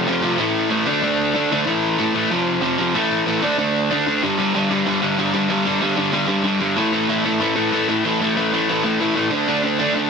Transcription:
Already playing: A3
0.07 F2 C3 F3
0.23 F2 C3 F3
0.38 A2 E3 A3
0.70 A2 E3 A3
0.86 D3 A3 D4
1.02 D3 A3 D4
1.34 D3 A3 D4
1.51 D3 A3 D4
1.66 A2 E3 A3
1.98 A2 E3 A3
2.14 A2 E3 A3
2.31 F2 C3 F3
2.61 F2 C3 F3
2.78 F2 C3 F3
2.94 A2 E3 A3
3.26 A2 E3 A3
3.42 D3 A3 D4
3.58 D3 A3 D4
3.91 D3 A3 D4
4.07 D3 A3 D4
4.22 G2 D3 G3
4.38 G2 D3 G3
4.54 G2 D3 G3
4.70 G2 D3 G3
4.86 G2 D3 G3
5.02 G2 D3 G3
5.18 G2 D3 G3
5.34 G2 D3 G3
5.50 G2 D3 G3
5.66 G2 D3 G3
5.82 G2 D3 G3
5.97 G2 D3 G3
6.13 G2 D3 G3
6.28 G2 D3 G3
6.44 G2 D3 G3
6.61 G2 D3 G3
6.77 A2 E3 A3
6.93 A2 E3 A3
7.09 A2 E3 A3
7.25 A2 E3 A3
7.40 A2 E3 A3
7.56 A2 E3 A3
7.72 A2 E3 A3
7.89 A2 E3 A3
8.05 A2 E3 A3
8.21 A2 E3 A3
8.36 A2 E3 A3
8.53 A2 E3 A3
8.68 A2 E3 A3
8.83 A2 E3 A3
9.00 A2 E3 A3
9.15 A2 E3 A3
9.30 D3 A3 D4
9.48 D3 A3 D4
9.63 D3 A3 D4
9.79 D3 A3 D4
9.94 D3 A3 D4

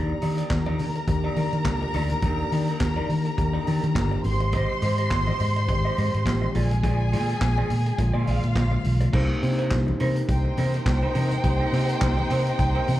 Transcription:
Already playing: D#2 D#3 A#3 D4 D#4 G4 A#4 D5 A#5
0.10 muted conga
0.22 D#3 D#4 G4 D5, open hi-hat, high conga
0.38 D#4 G4 D5, closed hi-hat
0.50 D#2, muted clean electric guitar stroke, kick, snare, clap, closed hi-hat, muted conga
0.66 D#4 G4 D5, muted conga, high conga
0.79 D#3, muted clean electric guitar stroke, open hi-hat, low conga
0.95 muted clean electric guitar stroke, closed hi-hat
1.07 D#2 D#3 A#3 D4 G4, muted clean electric guitar stroke, kick, closed hi-hat, muted conga
1.24 D#4 G4 D5
1.36 D#3 D#4 G4 D5, open hi-hat, high conga
1.53 D#3, muted clean electric guitar stroke, closed hi-hat
1.65 C#2 D#3 A#3 D4 F4, muted clean electric guitar stroke, kick, snare, clap, closed hi-hat, muted conga
1.73 G4
1.82 muted clean electric guitar stroke, muted conga
1.94 D2 D#4 G4 D5, open hi-hat, high conga
2.10 muted clean electric guitar stroke, closed hi-hat, low conga
2.22 D#2 D#3 A#3 D4 D#4 G4 D5, kick, closed hi-hat, muted conga, low conga
2.40 muted conga
2.52 D#3 D#4 G4 D5, open hi-hat, high conga
2.68 D#4 G4 D5, closed hi-hat
2.80 D#2, muted clean electric guitar stroke, kick, snare, clap, closed hi-hat, muted conga
2.96 D#4 G4 D5, muted conga, high conga
3.09 D#3, muted clean electric guitar stroke, open hi-hat, low conga
3.25 muted clean electric guitar stroke, closed hi-hat
3.37 D#2 D#3 A#3 D4 G4, muted clean electric guitar stroke, kick, closed hi-hat, muted conga
3.53 D#4 G4 D5, muted conga
3.67 D#3 D#4 G4 D5, open hi-hat, high conga
3.83 D#3, muted clean electric guitar stroke, closed hi-hat
3.94 G1 D#3 A#3 D4 G4, muted clean electric guitar stroke, kick, snare, clap, closed hi-hat, muted conga
4.11 muted clean electric guitar stroke, muted conga
4.23 G#1 D#3 G#3 C4 F#4 C5 C6, open hi-hat, high conga
4.31 G4
4.40 muted clean electric guitar stroke, closed hi-hat, low conga
4.52 G4 C5 D#5, kick, closed hi-hat, muted conga, low conga
4.70 muted conga
4.82 G#2 G4 C5 D#5, open hi-hat, high conga
4.98 G4 C5 D#5, closed hi-hat
5.10 G#1, kick, snare, clap, closed hi-hat, muted conga
5.27 G4 C5 D#5, muted conga, high conga
5.40 G#2, muted clean electric guitar stroke, open hi-hat, low conga
5.56 muted clean electric guitar stroke, closed hi-hat
5.68 G#1 D#3 G#3 C4 G4, muted clean electric guitar stroke, kick, closed hi-hat
5.85 G4 C5 D#5, muted conga
5.97 G#2 G4 C5 D#5, open hi-hat, high conga
6.13 G#2, muted clean electric guitar stroke, closed hi-hat
6.25 A1 D#3 G#3 C4 G4, muted clean electric guitar stroke, kick, snare, clap, closed hi-hat, muted conga
6.42 muted clean electric guitar stroke, muted conga
6.54 A#1 D3 G#3 A#3 F4 G#4 D5 G#5, open hi-hat, high conga
6.71 muted clean electric guitar stroke, closed hi-hat, low conga
6.83 F4 G#4 D5, kick, closed hi-hat, low conga
7.01 muted conga
7.12 A#2 F4 G#4 D5, open hi-hat, high conga
7.29 F4 G#4 D5, closed hi-hat
7.41 A#1, muted clean electric guitar stroke, kick, snare, clap, closed hi-hat
7.58 F4 G#4 D5, muted conga, high conga
7.70 A#2, muted clean electric guitar stroke, open hi-hat, low conga
7.86 muted clean electric guitar stroke, closed hi-hat
7.98 A#1 D3 G#3 A#3 F4, muted clean electric guitar stroke, kick, closed hi-hat
8.13 A#2 F4 G#4 D5, muted conga
8.26 A#1 F4 G#4 D5 F5, open hi-hat, high conga
8.43 A#2, muted clean electric guitar stroke, closed hi-hat
8.54 A#1 D3 G#3 A#3 F4, muted clean electric guitar stroke, kick, snare, clap, closed hi-hat, muted conga
8.71 muted clean electric guitar stroke
8.84 B1, open hi-hat, high conga
9.00 muted clean electric guitar stroke, closed hi-hat, low conga
9.13 C2 A#3 C4 D#4 G4 A#4 C5, kick, crash, low conga
9.41 C3 A#3 C4 D4 G4 C5, muted clean electric guitar stroke, open hi-hat
9.49 D#4
9.58 D#4 A#4 C5, closed hi-hat
9.71 C2, kick, snare, clap, closed hi-hat, muted conga
9.87 muted clean electric guitar stroke, muted conga, high conga
10.00 C3 D#4 A#4 C5, open hi-hat, low conga
10.16 muted clean electric guitar stroke, closed hi-hat
10.28 C2 D#4 C5 G5, muted clean electric guitar stroke, kick, closed hi-hat, muted conga
10.45 muted clean electric guitar stroke, muted conga
10.57 C3 D#4 A#4 C5, open hi-hat, high conga
10.74 muted clean electric guitar stroke, closed hi-hat
10.86 C2, muted clean electric guitar stroke, kick, snare, clap, closed hi-hat, muted conga
11.02 D#4 A#4 C5, muted conga
11.15 C3 D#4 A#4 C5, open hi-hat, high conga
11.31 muted clean electric guitar stroke, closed hi-hat, low conga
11.43 C2 A#3 C4 D#4 G4 C5, muted clean electric guitar stroke, kick, closed hi-hat, muted conga, low conga
11.60 D#4 A#4 C5
11.73 C3 A#3 C4 D#4 G4 A#4 C5, open hi-hat
11.89 muted clean electric guitar stroke, closed hi-hat
12.01 C2, kick, snare, clap, closed hi-hat, muted conga
12.18 muted clean electric guitar stroke, muted conga, high conga
12.30 C3 D#4 A#4 C5, open hi-hat, low conga
12.47 muted clean electric guitar stroke, closed hi-hat
12.59 C2, muted clean electric guitar stroke, kick, closed hi-hat, muted conga
12.75 D#4 A#4 C5, muted conga
12.87 C3, muted clean electric guitar stroke, open hi-hat, high conga

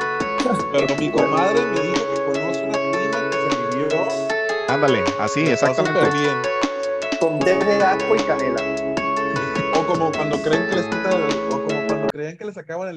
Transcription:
Already playing: F#1 F#4 A4 C#5 E5
0.01 B4, closed hi-hat
0.20 C#2 C#5, kick, closed hi-hat
0.39 snare, clap, closed hi-hat
0.50 F#2
0.59 F#1, kick, closed hi-hat
0.78 F#1 E5, closed hi-hat
0.89 snare
0.98 C#2, kick, closed hi-hat
1.16 C#3 C#4 E4 G#4 C#5, closed hi-hat
1.37 A4, closed hi-hat
1.57 B4, closed hi-hat
1.76 C#5, closed hi-hat
1.95 snare, clap, closed hi-hat
2.16 closed hi-hat
2.34 E5, closed hi-hat
2.54 closed hi-hat
2.74 C#5, closed hi-hat
2.93 A4, closed hi-hat
3.13 B4, closed hi-hat
3.32 C#5, closed hi-hat
3.51 snare, clap, closed hi-hat
3.72 closed hi-hat
3.90 E5, closed hi-hat
4.10 open hi-hat
4.30 A4, closed hi-hat
4.49 G#4, closed hi-hat
4.68 B4, closed hi-hat
4.88 C#5, closed hi-hat
5.07 snare, clap, closed hi-hat
5.27 closed hi-hat
5.46 E5, closed hi-hat
5.66 closed hi-hat
5.85 F#4, closed hi-hat
6.05 A4, closed hi-hat
6.11 closed hi-hat
6.18 closed hi-hat
6.24 B4, closed hi-hat
6.44 C#5, closed hi-hat
6.62 snare, clap, closed hi-hat
6.83 closed hi-hat
7.02 E5, closed hi-hat
7.12 snare
7.21 closed hi-hat
7.40 C#2 C#3 C#4 E4 G#4 C#5, kick, closed hi-hat
7.61 C#2 A4, kick, closed hi-hat
7.80 C#2 B4, kick, closed hi-hat
8.00 C#5, closed hi-hat
8.18 snare, clap, closed hi-hat
8.39 closed hi-hat
8.58 E5, closed hi-hat
8.77 closed hi-hat
8.97 C#2 C#5, kick, closed hi-hat
9.16 A4, closed hi-hat
9.36 C#3 B4, closed hi-hat
9.46 C#2
9.55 C#2 C#5, kick, closed hi-hat
9.74 snare, clap, closed hi-hat
9.94 G#2, kick, closed hi-hat
10.13 C#2 E5, closed hi-hat
10.33 C#2, kick, open hi-hat
10.52 A1 A3 E4 G#4 A4 C#5, kick, closed hi-hat
10.72 A2 G#4, kick, closed hi-hat
10.92 A1 B4, kick, closed hi-hat
11.11 C#5, closed hi-hat
11.30 snare, clap, closed hi-hat
11.51 closed hi-hat
11.69 E5, closed hi-hat
11.88 A3 E4 G#4 C#5, closed hi-hat
12.07 F#3

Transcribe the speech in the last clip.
Pero mi comadre me dijo que conoce una prima que se alivió. Ándale, así, exactamente. bien. Con té de ajo y canela. O como cuando creen que les quitan, o como cuando creen que les sacaban el